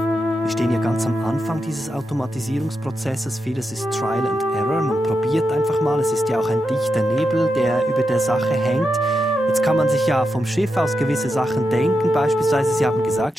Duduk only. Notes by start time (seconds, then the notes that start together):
Already playing: E4
3.75 G4
4.91 A4
6.64 C5
8.84 D5
9.37 C5
10.70 B4
11.26 B4
11.32 A4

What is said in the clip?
Wir stehen ja ganz am Anfang dieses Automatisierungsprozesses. Vieles ist Trial and Error. Man probiert einfach mal. Es ist ja auch ein dichter Nebel, der über der Sache hängt. Jetzt kann man sich ja vom Schiff aus gewisse Sachen denken. Beispielsweise, Sie haben gesagt,